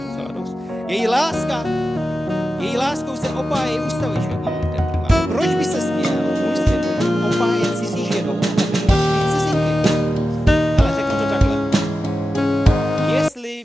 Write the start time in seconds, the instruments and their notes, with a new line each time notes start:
Already playing: upright piano C#2 C#3 F#3 A#3, tenor saxophone C#4
0.07 upright piano A#3
0.38 upright piano F#3
0.69 upright piano A#3 C#5
0.84 upright piano E5
0.99 upright piano F#3 F#5
1.31 upright piano D#2, steel-string acoustic guitar F#3, tenor saxophone D#4
1.64 upright piano A#2, steel-string acoustic guitar F#3, tenor saxophone F#4
1.95 upright piano D#3, steel-string acoustic guitar D#4, tenor saxophone D#4
2.27 upright piano F#3, steel-string acoustic guitar F#3, tenor saxophone D#4
2.59 steel-string acoustic guitar A#3, tenor saxophone C#4
2.90 steel-string acoustic guitar D#4, tenor saxophone D#4
3.22 upright piano D#2, steel-string acoustic guitar F#3, tenor saxophone D#4, snare
3.53 upright piano B2, steel-string acoustic guitar F#3, snare
3.85 upright piano D#3, steel-string acoustic guitar D#4
4.00 mid tom
4.16 upright piano F#3, steel-string acoustic guitar F#3, mid tom
4.31 mid tom
4.47 steel-string acoustic guitar B3, upright piano D#5
4.63 floor tom
4.78 steel-string acoustic guitar D#4, upright piano F#5, floor tom
4.94 floor tom
5.09 upright piano F#2, steel-string acoustic guitar E3, tonewheel organ E3 F#3 A#3 C#4 F#4, tenor saxophone E4, kick, closed hi-hat
5.41 upright piano C#3, steel-string acoustic guitar E3, tenor saxophone F#4, closed hi-hat
5.72 upright piano A#3, steel-string acoustic guitar C#4, tenor saxophone D#4, closed hi-hat
6.03 steel-string acoustic guitar E3, upright piano C#4, tenor saxophone D#4, cross-stick, closed hi-hat
6.35 steel-string acoustic guitar A#3, closed hi-hat
6.67 steel-string acoustic guitar B3, kick, closed hi-hat
6.83 steel-string acoustic guitar C#4
6.97 upright piano A#2, steel-string acoustic guitar F3, tonewheel organ F3 G#3 A#3 D4 G#4, tenor saxophone F4, snare
7.30 upright piano F3, steel-string acoustic guitar F3, snare
7.62 steel-string acoustic guitar D4, upright piano D4, snare
7.93 upright piano F3, steel-string acoustic guitar F3
8.11 snare
8.25 steel-string acoustic guitar G#3
8.42 snare
8.57 steel-string acoustic guitar D4, snare
8.74 snare
8.88 upright piano D#1 D#2, steel-string acoustic guitar D#3, tenor saxophone G4, kick, crash
9.20 upright piano A#2, steel-string acoustic guitar A#3, ride
9.52 upright piano D#3, tenor saxophone D#4, steel-string acoustic guitar G4, ride
9.84 upright piano G3, steel-string acoustic guitar A#3, snare, ride
10.15 upright piano A#2, steel-string acoustic guitar D#4, ride
10.47 upright piano D#3, tenor saxophone D#4, steel-string acoustic guitar G4, kick, ride
10.78 upright piano C#2, steel-string acoustic guitar E3, tenor saxophone C#4, kick, ride
11.09 upright piano G#2, steel-string acoustic guitar G#3, ride
11.41 upright piano C#3, steel-string acoustic guitar G#4, kick, ride
11.72 upright piano E3, steel-string acoustic guitar G#3, snare, ride
12.04 upright piano G#2, steel-string acoustic guitar C#4, ride
12.35 upright piano C#3, tenor saxophone C#4, steel-string acoustic guitar G#4, ride
12.66 upright piano G#1 G#2, steel-string acoustic guitar D#3, tenor saxophone D#4, kick, ride
12.98 upright piano D#3, steel-string acoustic guitar B3, ride